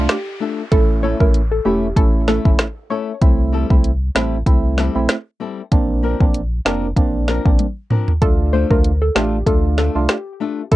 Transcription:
Already playing: synth stab A3 D4 F4, downlifter
0.09 synth pluck G4, cross-stick, snare, closed hi-hat
0.40 nylon-string guitar A3 D4 F4 A4
0.71 sub bass A1, synth stab A3 C#4 E4, synth pluck A4, kick, closed hi-hat
1.03 nylon-string guitar A3 C#4 E4 A4, synth pluck C#5
1.20 sub bass A1, synth stab A3 C#4 E4, synth pluck A#4, kick
1.34 closed hi-hat
1.52 synth pluck A4
1.65 sub bass E1, nylon-string guitar A3 C#4 E4 A4, synth stab A3 C#4 E4, synth pluck G4
1.96 sub bass A1, synth stab A3 C#4 E4, synth pluck A4, kick, closed hi-hat
2.28 nylon-string guitar A3 C#4 E4 A4, synth pluck A4, snare
2.45 sub bass G1, synth stab A3 C#4 E4, kick
2.59 cross-stick, snare, closed hi-hat
2.90 nylon-string guitar A3 C#4 E4 A4, synth pluck C#5
3.21 sub bass C2, synth stab A3 C4 E4, kick, closed hi-hat
3.52 nylon-string guitar G3 C4 E4 A4
3.70 sub bass C2, synth stab A3 C4 E4, kick
3.84 closed hi-hat
4.15 sub bass A1, nylon-string guitar G3 C4 E4 A4, synth stab A3 C4 E4, snare
4.46 sub bass C2, synth stab A3 C4 E4, kick, closed hi-hat
4.77 nylon-string guitar G3 C4 E4 A4, snare
4.95 sub bass A#1, synth stab A3 C4 E4
5.09 cross-stick, snare, closed hi-hat
5.40 nylon-string guitar G3 C4 E4 A4
5.71 sub bass A#1, synth stab A#3 C4 D4, kick, closed hi-hat
6.03 nylon-string guitar F3 C4 D4 A#4
6.20 sub bass A#1, synth stab A#3 C4 D4, kick
6.34 closed hi-hat
6.65 sub bass F1, nylon-string guitar F3 C4 D4 A#4, synth stab A#3 C4 D4, snare
6.96 sub bass A#1, synth stab A#3 C4 D4, kick, closed hi-hat
7.28 nylon-string guitar F3 C4 D4 A#4, snare
7.45 sub bass A1, synth stab A#3 C4 D4, kick
7.59 closed hi-hat, high tom
7.90 nylon-string guitar F3 C4 D4 A#4, mid tom
8.08 floor tom
8.22 sub bass D2, synth stab A3 D4 F4, synth pluck A4, kick, closed hi-hat
8.53 nylon-string guitar A3 D4 F4 A4, synth pluck C5
8.70 sub bass D2, synth stab A3 D4 F4, synth pluck A#4, kick
8.84 closed hi-hat
9.02 synth pluck A4
9.15 sub bass A1, nylon-string guitar A3 D4 F4 A4, synth stab A3 D4 F4, synth pluck G4, snare
9.46 sub bass D2, synth stab A3 D4 F4, synth pluck A4, kick, closed hi-hat
9.78 nylon-string guitar A3 D4 F4 A4, synth pluck A4, snare
9.95 sub bass C2, synth stab A3 D4 F4
10.09 synth pluck G4, cross-stick, snare, closed hi-hat
10.40 nylon-string guitar A3 D4 F4 A4
10.71 sub bass A1, synth stab A3 C#4 E4, synth pluck A4, kick, closed hi-hat

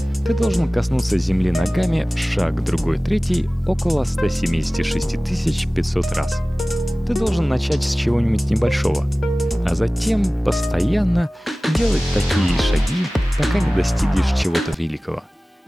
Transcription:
Already playing: analog synth bass C#2
0.15 closed hi-hat
0.26 synth pluck A#4
0.43 synth pluck A#4, closed hi-hat
0.53 analog synth bass A#1, closed hi-hat
0.99 closed hi-hat
1.10 closed hi-hat
1.55 synth pluck D#5, closed hi-hat
1.66 synth pluck D#5, closed hi-hat
1.83 closed hi-hat
2.11 closed hi-hat
2.22 closed hi-hat
2.39 closed hi-hat
2.67 closed hi-hat
2.78 analog synth bass F1, closed hi-hat
3.23 closed hi-hat
3.34 closed hi-hat
3.79 closed hi-hat
3.90 closed hi-hat
4.07 closed hi-hat
4.18 synth pluck C5
4.35 closed hi-hat
4.46 closed hi-hat
4.63 closed hi-hat
4.74 synth pluck A#4
4.91 synth pluck A#4, closed hi-hat
5.02 analog synth bass D#1, closed hi-hat
5.47 closed hi-hat
5.58 closed hi-hat
6.03 synth pluck D#5, closed hi-hat
6.09 closed hi-hat
6.14 synth pluck D#5, closed hi-hat
6.23 closed hi-hat
6.31 synth pluck C5, closed hi-hat
6.59 synth pluck A#4, closed hi-hat
6.61 closed hi-hat
6.67 closed hi-hat
6.70 synth pluck A#4, closed hi-hat
6.76 closed hi-hat
6.80 closed hi-hat
6.88 closed hi-hat
7.15 synth pluck G4, closed hi-hat
7.27 analog synth bass C#2, closed hi-hat
7.72 closed hi-hat
7.83 closed hi-hat
8.39 closed hi-hat
8.56 closed hi-hat
8.67 synth pluck C5
8.84 closed hi-hat
8.95 closed hi-hat
9.12 closed hi-hat
9.23 synth pluck A#4
9.40 synth pluck A#4, closed hi-hat
9.51 analog synth bass A#1, closed hi-hat
9.68 closed hi-hat
9.96 closed hi-hat
9.98 closed hi-hat
10.02 closed hi-hat
10.03 closed hi-hat
10.05 closed hi-hat
10.07 closed hi-hat
10.24 closed hi-hat
10.52 synth pluck D#5, closed hi-hat
10.63 synth pluck D#5, closed hi-hat
10.80 closed hi-hat
11.47 snare
11.64 snare
11.75 analog synth bass F1, kick, closed hi-hat, crash, downlifter
11.92 closed hi-hat
12.20 closed hi-hat
12.31 analog synth bass F2, snare, closed hi-hat
12.48 analog synth bass F1, closed hi-hat
12.59 tine electric piano D#4 F4 G#4 C5, kick
12.76 snare, closed hi-hat
12.87 closed hi-hat
13.04 snare
13.15 kick
13.32 closed hi-hat
13.43 analog synth bass A#1, snare, closed hi-hat
13.60 closed hi-hat
13.88 closed hi-hat
13.99 analog synth bass G1, closed hi-hat
14.16 analog synth bass C2, closed hi-hat
14.44 closed hi-hat
14.55 snare, closed hi-hat

